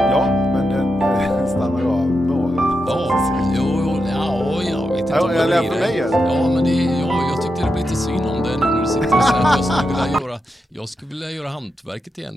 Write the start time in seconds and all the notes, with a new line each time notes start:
0.00 C2 D5 E5 G5
0.25 G2
0.53 E3
0.78 D4
1.01 G4 D5 F5 A5
1.30 C5
1.56 F2
1.82 C3
2.10 F3
2.35 D4
2.58 G4 D6
2.87 C5
3.10 C2 G5 A5 C6
3.38 G2
3.61 E3
3.88 C4
4.14 G4
4.41 A4
4.66 E4
4.90 C5
5.15 E4
5.39 A4
5.63 G4
5.89 E3
6.12 F2 C5 F5 A5
6.39 C3
6.62 F3
6.87 C4
7.10 G4 B5
7.38 A4
7.63 D2
7.88 A2
8.13 F#3
8.39 D4
8.62 E4 E6
8.90 A4
9.12 B1 F#5 C#6
9.39 F#2
9.64 F#3
9.90 C#4
10.14 A#5 C6 D#6